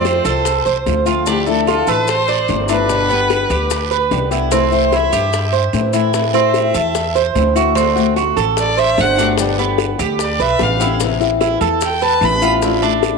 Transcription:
Already playing: upright bass F2, nylon-string guitar F3 A3 C4 F4, cuban tres C4
0.05 violin C5, high bongo, short guiro, maracas
0.25 upright bass C2, cuban tres A4, high bongo, short guiro, maracas
0.45 muted nylon-string guitar stroke, high bongo, long guiro, maracas
0.65 upright bass C2, cuban tres C5, high bongo, maracas
0.86 upright bass D2, nylon-string guitar F3 A3 C4 F4, high bongo, low bongo, short guiro, maracas
1.06 nylon-string guitar F3 A3 C4 F4, cuban tres F4, short guiro, maracas
1.26 nylon-string guitar D3 F3 A3 D4 E4, cuban tres D4, violin G4, high bongo, long guiro, maracas
1.47 nylon-string guitar F3 A3 D4 E4, violin A4, high bongo, maracas
1.67 cuban tres F4, violin A4, high bongo, short guiro, maracas
1.87 upright bass A1, cuban tres A4, violin B4, high bongo, short guiro, maracas
2.07 violin C5, muted nylon-string guitar stroke, high bongo, long guiro, maracas
2.28 cuban tres D5, high bongo, maracas
2.48 upright bass G1, nylon-string guitar F3 A3 D4 E4, high bongo, low bongo, short guiro, maracas
2.68 nylon-string guitar F3 A3 D4 E4, cuban tres D4, violin B4, short guiro, maracas
2.89 nylon-string guitar B2 D3 G3 B3 G4, high bongo, long guiro, maracas
3.09 nylon-string guitar D3 G3 B3 G4, cuban tres B3, high bongo, maracas
3.30 high bongo, short guiro, maracas
3.50 upright bass D2, cuban tres G4, high bongo, short guiro, maracas
3.70 muted nylon-string guitar stroke, high bongo, long guiro, maracas
3.91 cuban tres B4, high bongo, maracas
4.11 upright bass C2, nylon-string guitar D3 G3 B3 G4, high bongo, low bongo, short guiro, maracas
4.31 nylon-string guitar D3 G3 B3 G4, cuban tres E4, short guiro, maracas
4.51 nylon-string guitar C3 E3 A3 C4 E4, cuban tres C4, high bongo, long guiro, maracas
4.71 nylon-string guitar E3 A3 C4 E4, violin C5, high bongo, maracas
4.92 cuban tres E4, violin E5, high bongo, short guiro, maracas
5.13 upright bass G2, cuban tres G4, high bongo, short guiro, maracas
5.32 muted nylon-string guitar stroke, high bongo, long guiro, maracas
5.53 cuban tres C5, high bongo, maracas
5.73 upright bass A2, nylon-string guitar E3 A3 C4 E4, high bongo, low bongo, short guiro, maracas
5.93 nylon-string guitar E3 A3 C4 E4, cuban tres E4, short guiro, maracas
6.13 nylon-string guitar E3 A3 C4 E4, high bongo, long guiro, maracas
6.34 nylon-string guitar A3 C4 E4, cuban tres C4, violin C5, high bongo, maracas
6.54 violin E5, high bongo, short guiro, maracas
6.74 upright bass E2, cuban tres A4, high bongo, short guiro, maracas
6.95 muted nylon-string guitar stroke, high bongo, long guiro, maracas
7.15 cuban tres C5, high bongo, maracas
7.35 upright bass D2, nylon-string guitar E3 A3 C4 E4, high bongo, low bongo, short guiro, maracas
7.55 nylon-string guitar A3 C4 E4, cuban tres F#4, short guiro, maracas
7.75 nylon-string guitar D3 A3 C4 F#4, cuban tres C4, high bongo, long guiro, maracas
7.96 nylon-string guitar A3 C4 F#4, high bongo, maracas
8.16 cuban tres F#4, high bongo, short guiro, maracas
8.37 upright bass A1, cuban tres A4, high bongo, short guiro, maracas
8.57 violin D5, muted nylon-string guitar stroke, high bongo, long guiro, maracas
8.77 cuban tres C5, violin E5, high bongo, maracas
8.98 upright bass G1, nylon-string guitar D3 A3 C4 F#4, violin F#5, high bongo, low bongo, short guiro, maracas
9.18 nylon-string guitar A3 C4 F#4, cuban tres D4, short guiro, maracas
9.38 nylon-string guitar B2 D3 G3 B3 G4, high bongo, long guiro, maracas
9.58 nylon-string guitar D3 G3 B3 G4, cuban tres B3, high bongo, maracas
9.78 high bongo, short guiro, maracas
9.98 upright bass D2, cuban tres G4, high bongo, short guiro, maracas
10.19 violin D5, muted nylon-string guitar stroke, high bongo, long guiro, maracas
10.39 upright bass B1, cuban tres B4, violin E5, high bongo, maracas
10.59 upright bass A1, nylon-string guitar D3 G3 B3 G4, high bongo, short guiro, maracas
10.63 violin F5
10.80 nylon-string guitar D3 G3 B3 G4, cuban tres E4, low bongo, short guiro, maracas
11.00 nylon-string guitar C3 E3 B3 C4 E4, high bongo, long guiro, maracas
11.20 nylon-string guitar E3 B3 C4 E4, high bongo, maracas
11.41 cuban tres E4, high bongo, short guiro, maracas
11.61 upright bass E2, cuban tres A4, high bongo, short guiro, maracas
11.81 violin G5, muted nylon-string guitar stroke, high bongo, long guiro, maracas
12.02 cuban tres B4, violin A5, high bongo, maracas
12.21 upright bass A1, nylon-string guitar E3 B3 C4 E4, high bongo, low bongo, short guiro, maracas
12.25 violin B5
12.42 nylon-string guitar E3 B3 C4 E4, cuban tres F4, short guiro, maracas
12.62 nylon-string guitar F3 A3 D4 E4, high bongo, long guiro, maracas
12.82 nylon-string guitar A3 D4 E4, cuban tres D4, high bongo, maracas
13.03 high bongo, short guiro, maracas

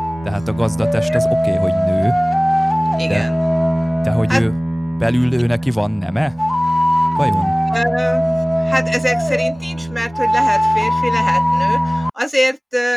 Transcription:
Already playing: cello E2, ney A5
0.80 ney D5
1.05 ney D#5
1.19 ney E5
1.96 cello E2
2.03 ney F5
2.33 ney G5
2.71 ney A5
2.93 ney E5
5.76 cello E2
6.39 ney A5
6.50 ney C6
6.54 ney B5
7.12 ney B5
7.16 ney A5
7.42 ney G5
7.73 ney F5
7.87 ney E5
9.11 ney F5
9.21 ney E5
9.28 ney D5
9.39 ney E5
9.57 cello E2
10.14 ney A5
10.82 ney B5
12.05 ney C6

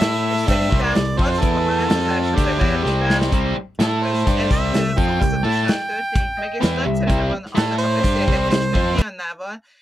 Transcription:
Already playing: harmonica E5
0.00 picked electric bass A2, overdriven electric guitar A3 E4 A4, snare, closed hi-hat
0.46 picked electric bass G2, overdriven electric guitar G3 D4 G4, harmonica E5, kick, closed hi-hat
0.61 snare
0.70 picked electric bass C2, overdriven electric guitar C3 G3 C4, kick
0.82 harmonica D5
0.94 picked electric bass C2, overdriven electric guitar C3 G3, snare, closed hi-hat
1.17 picked electric bass F2, overdriven electric guitar F3 C4 F4, harmonica C5, kick
1.40 picked electric bass E2, overdriven electric guitar E3 B3 E4, harmonica A4, kick, closed hi-hat
1.79 snare
1.88 picked electric bass F2, overdriven electric guitar F3 C4 F4, snare, closed hi-hat
2.35 picked electric bass D2, overdriven electric guitar D3 A3 D4, harmonica G4, kick, closed hi-hat
2.59 picked electric bass E2, overdriven electric guitar E3 B3 E4, kick
2.83 picked electric bass C2, overdriven electric guitar C3 G3 C4, snare
3.10 snare
3.21 snare
3.32 picked electric bass C2, overdriven electric guitar C3 G3 C4, kick, closed hi-hat
3.56 muted picked electric bass stroke, muted overdriven electric guitar stroke
3.79 picked electric bass A2, overdriven electric guitar A3 E4 A4, harmonica A4, snare, closed hi-hat
4.03 harmonica C5
4.27 picked electric bass G2, overdriven electric guitar G3 D4 G4, kick, closed hi-hat
4.40 snare
4.51 picked electric bass C2, overdriven electric guitar C3 G3 C4, harmonica E5, kick
4.74 picked electric bass C2, overdriven electric guitar C3 G3, snare, closed hi-hat
4.97 picked electric bass F2, overdriven electric guitar F3 C4 F4, harmonica G5, kick
5.21 picked electric bass C2, overdriven electric guitar C3 G3, kick, closed hi-hat
5.43 picked electric bass A2, overdriven electric guitar A3 E4 A4, harmonica A5
5.68 harmonica G5, snare, closed hi-hat
6.15 kick, closed hi-hat
6.39 electric slide guitar D#5
6.60 picked electric bass E2, overdriven electric guitar E3 B3 E4, electric slide guitar G5, snare, closed hi-hat
6.84 picked electric bass C2, overdriven electric guitar C3 G3, electric slide guitar E5
7.07 picked electric bass C2, overdriven electric guitar C3 G3 C4, kick, closed hi-hat
7.31 muted overdriven electric guitar stroke, muted picked electric bass stroke
7.46 snare
7.55 picked electric bass A2, overdriven electric guitar A3 E4 A4, harmonica A4, snare, closed hi-hat
7.78 harmonica C5
8.03 picked electric bass G2, overdriven electric guitar G3 D4 G4, kick, closed hi-hat
8.26 picked electric bass C2, overdriven electric guitar C3 G3 C4, kick
8.50 picked electric bass C2, overdriven electric guitar C3 G3, harmonica C5, snare, closed hi-hat
8.73 picked electric bass F2, overdriven electric guitar F3 C4 F4, kick
8.96 picked electric bass E2, overdriven electric guitar E3 B3 E4, harmonica B4, kick, closed hi-hat

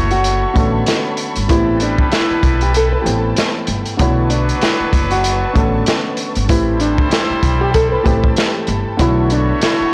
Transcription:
Already playing: upright bass F#1, upright piano D3 A3 B3 F#4 C#5, trumpet section A3 F#4 C#5, string section A4 C#5 B5 C#6
0.11 nylon-string guitar F#4, closed hi-hat
0.24 closed hi-hat
0.53 upright bass A1, upright piano D3 A3 B3 C#4 A4, kick, closed hi-hat
0.86 snare, closed hi-hat
1.17 closed hi-hat
1.36 upright bass G1, closed hi-hat
1.48 upright bass A1, upright piano E3 A3 B3 C4 G4, trumpet section G3 E4 B4, nylon-string guitar E4, string section G5 A5, kick, closed hi-hat
1.80 nylon-string guitar D4, closed hi-hat
1.98 kick
2.12 nylon-string guitar E4, snare, closed hi-hat
2.30 muted upright bass stroke
2.43 upright bass B1, kick, closed hi-hat
2.61 nylon-string guitar G4, closed hi-hat
2.74 nylon-string guitar A4, closed hi-hat
2.92 nylon-string guitar B4
3.02 upright bass A1, upright piano E3 A3 B3, nylon-string guitar G4
3.06 upright piano C4 G4, closed hi-hat
3.36 snare, closed hi-hat
3.67 upright bass G1, closed hi-hat
3.86 closed hi-hat
3.97 upright bass B1, upright piano D3 A3 B3 F#4 C#5, trumpet section F#3 D4 B4, string section B4 A5 C#6, kick, closed hi-hat
4.01 nylon-string guitar E4
4.30 nylon-string guitar D4, closed hi-hat
4.49 closed hi-hat
4.61 nylon-string guitar E4, snare, closed hi-hat
4.80 muted upright bass stroke
4.93 upright bass F#1, kick, closed hi-hat
5.11 nylon-string guitar F#4, closed hi-hat
5.24 closed hi-hat
5.53 upright bass A1, upright piano D3 A3 B3 C#4 A4, kick, closed hi-hat
5.86 snare, closed hi-hat
6.17 closed hi-hat
6.35 upright bass G1, closed hi-hat
6.48 upright bass A1, upright piano E3 A3 C4 G4 B4, trumpet section G3 E4 C5, nylon-string guitar E4, string section A4 G5 A5 B5, kick, closed hi-hat
6.80 nylon-string guitar D4, closed hi-hat
6.98 kick
7.11 nylon-string guitar E4, snare, closed hi-hat
7.30 muted upright bass stroke
7.43 upright bass B1, kick, closed hi-hat
7.61 nylon-string guitar G4
7.74 nylon-string guitar A4, kick, closed hi-hat
7.92 nylon-string guitar B4
8.03 upright bass A1, upright piano E3 A3 C4 G4 B4, nylon-string guitar G4, kick, closed hi-hat
8.24 kick
8.36 snare, closed hi-hat
8.67 upright bass G1, closed hi-hat
8.97 upright bass B1, upright piano D3 A3 B3 C#5, trumpet section A3 F#4 C#5, nylon-string guitar E4, string section C#5 B5 C#6, kick, closed hi-hat
9.01 upright piano F#4
9.30 nylon-string guitar D4, closed hi-hat
9.61 nylon-string guitar E4, snare, closed hi-hat
9.80 muted upright bass stroke

